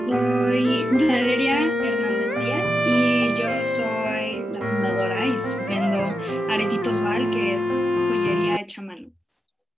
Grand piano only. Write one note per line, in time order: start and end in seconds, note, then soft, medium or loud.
0.00 0.13 G3 soft
0.00 0.13 A3 medium
0.00 0.14 D4 medium
0.00 0.13 F4 medium
0.12 2.31 A#2 medium
0.40 0.84 G3 soft
0.67 1.11 E4 medium
0.95 1.39 G4 medium
1.22 1.67 C4 soft
1.53 1.80 A#3 soft
1.80 2.24 C4 medium
2.08 2.53 G3 medium
2.36 4.56 A#2 medium
2.64 3.09 E3 soft
2.92 3.37 E4 medium
3.22 3.66 G4 medium
3.51 3.94 C4 medium
3.79 4.05 A#3 soft
4.06 4.50 C4 medium
4.33 4.60 G3 soft
4.61 6.80 A2 medium
4.89 5.32 F3 medium
5.17 5.61 F4 medium
5.44 5.88 C4 medium
5.72 6.16 F3 soft
5.99 6.27 E3 soft
6.29 6.73 C4 medium
6.57 7.01 F3 medium
6.86 8.57 A2 medium
7.14 7.58 A3 medium
7.41 7.85 F4 medium
7.70 8.14 C4 medium
7.96 8.42 F3 medium
8.26 8.54 E3 soft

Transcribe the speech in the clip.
Soy Valeria Hernández Díaz y yo soy la fundadora y vendo Aretitos Val, que es joyería hecha a mano.